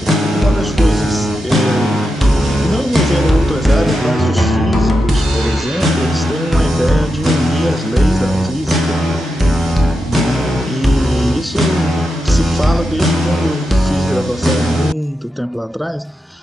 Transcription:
0.06 0.58 G#2 medium
0.06 snare loud
0.06 open hi-hat medium
0.42 kick medium
0.78 1.30 G#2 medium
0.78 kick loud
0.78 open hi-hat medium
1.49 2.02 G#2 medium
1.49 snare loud
1.49 open hi-hat medium
2.21 2.73 C#2 loud
2.21 kick loud
2.21 open hi-hat medium
2.42 snare soft
2.93 3.45 C#2 medium
2.93 snare loud
2.93 open hi-hat medium
3.29 kick medium
3.65 3.91 G#2 loud
3.65 kick loud
3.65 snare medium
3.87 snare medium
4.01 4.27 B2 medium
4.19 high tom medium
4.36 4.88 A2 medium
4.36 mid tom loud
4.73 floor tom loud
4.90 floor tom loud
5.09 5.56 C#2 loud
5.09 kick loud
5.09 crash loud
5.80 6.28 E2 medium
5.80 snare loud
5.80 open hi-hat medium
6.52 6.99 E2 medium
6.52 kick medium
6.52 open hi-hat medium
6.88 kick medium
7.24 7.71 E2 medium
7.24 snare loud
7.24 open hi-hat medium
7.96 8.43 F#2 loud
7.96 kick loud
7.96 open hi-hat medium
8.68 9.15 E2 medium
8.68 snare loud
8.68 open hi-hat medium
9.40 9.87 E2 medium
9.40 kick medium
9.40 open hi-hat medium
9.77 kick medium
10.12 10.59 B1 loud
10.12 snare loud
10.12 open hi-hat medium
10.84 11.31 C#2 medium
10.84 kick loud
10.84 open hi-hat medium
11.56 12.03 E2 medium
11.56 snare loud
11.56 open hi-hat medium
12.28 12.74 E2 medium
12.28 kick medium
12.28 open hi-hat medium
12.63 kick medium
12.99 13.46 E2 loud
12.99 snare loud
12.99 open hi-hat medium
13.71 14.18 F#2 loud
13.71 kick loud
13.71 open hi-hat medium
14.42 14.89 E2 medium
14.42 snare loud
14.42 open hi-hat medium

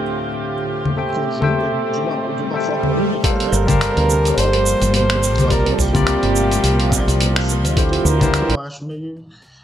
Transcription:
0.00 0.96 D2 medium
0.00 3.20 A2 medium
0.00 0.99 D3 medium
0.00 0.97 A3 medium
0.00 0.96 C4 medium
0.00 0.93 F4 medium
0.00 1.00 G4 medium
0.00 3.20 G4 medium
0.00 0.98 C5 medium
0.00 0.98 E5 medium
0.00 1.00 F5 medium
0.00 3.26 G5 medium
0.00 3.26 G6 medium
0.85 low conga soft
0.97 1.38 A3 medium
0.97 3.22 A3 medium
0.97 3.22 C4 medium
0.97 1.38 A4 medium
0.97 1.38 C5 medium
0.97 1.38 E5 medium
0.97 1.39 G5 medium
1.41 2.51 A3 medium
1.41 2.52 A4 medium
1.41 2.52 C5 medium
1.41 2.53 E5 medium
1.41 2.53 G5 medium
1.41 low conga medium
2.11 swell medium
2.53 3.20 A3 medium
2.53 3.20 A4 medium
2.53 3.21 C5 medium
2.53 3.21 E5 medium
2.53 3.22 G5 medium
2.83 low conga soft
3.23 8.55 F3 medium
3.23 3.64 G3 medium
3.23 7.73 G3 medium
3.23 7.73 A#3 medium
3.23 3.64 G4 medium
3.23 3.65 A4 medium
3.23 3.65 A#4 medium
3.23 3.65 C5 medium
3.23 3.65 F5 medium
3.23 kick loud
3.23 closed hi-hat medium
3.23 shaker soft
3.40 closed hi-hat soft
3.52 3.89 G1 loud
3.52 4.40 A#4 loud
3.52 shaker medium
3.67 5.47 G3 medium
3.67 5.47 G4 medium
3.67 5.48 A#4 medium
3.67 5.48 C5 medium
3.67 5.48 F5 medium
3.67 5.47 A5 medium
3.67 kick loud
3.67 closed hi-hat soft
3.67 low conga medium
3.67 shaker soft
3.81 finger snap medium
3.81 closed hi-hat medium
3.81 shaker soft
3.97 4.31 D2 medium
3.97 closed hi-hat soft
4.10 shaker medium
4.25 closed hi-hat soft
4.25 shaker soft
4.37 4.74 G1 medium
4.37 4.94 C5 loud
4.37 closed hi-hat medium
4.37 shaker soft
4.53 closed hi-hat soft
4.66 shaker medium
4.82 5.39 G1 loud
4.82 closed hi-hat soft
4.82 shaker soft
4.94 5.53 C5 loud
4.94 closed hi-hat medium
4.94 shaker soft
5.10 finger snap medium
5.10 closed hi-hat soft
5.23 shaker medium
5.38 5.73 C2 medium
5.38 closed hi-hat soft
5.38 low conga medium
5.38 shaker soft
5.50 5.91 C3 medium
5.50 7.75 C3 medium
5.50 5.91 G3 medium
5.50 5.91 F4 medium
5.50 5.91 A#4 medium
5.50 5.76 A#4 loud
5.50 5.92 D5 medium
5.50 kick loud
5.50 closed hi-hat medium
5.50 shaker soft
5.66 closed hi-hat soft
5.74 5.82 A4 medium
5.79 6.15 C2 loud
5.79 7.49 G4 loud
5.79 kick medium
5.79 shaker medium
5.93 7.73 C3 medium
5.93 7.73 G3 medium
5.93 7.74 F4 medium
5.93 7.74 A#4 medium
5.93 7.75 D5 loud
5.93 kick loud
5.93 closed hi-hat soft
5.93 low conga medium
5.93 shaker soft
6.07 finger snap medium
6.07 closed hi-hat medium
6.07 shaker soft
6.23 6.58 G1 medium
6.23 closed hi-hat soft
6.36 shaker medium
6.51 closed hi-hat soft
6.51 shaker soft
6.64 7.00 C2 medium
6.64 closed hi-hat medium
6.64 shaker soft
6.80 closed hi-hat soft
6.92 kick loud
6.92 shaker medium
7.08 7.64 C2 loud
7.08 closed hi-hat soft
7.08 shaker soft
7.21 closed hi-hat medium
7.21 shaker soft
7.36 finger snap medium
7.36 closed hi-hat soft
7.49 shaker medium
7.64 7.99 D2 medium
7.64 closed hi-hat soft
7.64 shaker soft
7.76 8.55 D3 medium
7.76 8.17 D3 medium
7.76 8.17 A3 medium
7.76 8.55 C4 medium
7.76 8.18 E4 medium
7.76 8.18 F4 medium
7.76 8.55 G4 medium
7.76 8.18 G4 medium
7.76 8.18 C5 medium
7.76 8.55 E5 medium
7.76 kick loud
7.76 closed hi-hat medium
7.76 shaker soft
7.93 closed hi-hat soft
8.05 8.41 D2 loud
8.05 8.55 A#4 loud
8.05 shaker medium
8.19 8.55 D3 medium
8.19 8.55 G3 medium
8.19 8.55 E4 medium
8.19 8.55 F4 medium
8.19 8.55 G4 medium
8.19 8.55 C5 loud
8.19 kick loud
8.19 closed hi-hat soft
8.19 low conga medium
8.19 shaker soft
8.34 finger snap medium
8.34 closed hi-hat medium
8.34 shaker soft
8.49 8.55 A1 medium
8.49 closed hi-hat soft

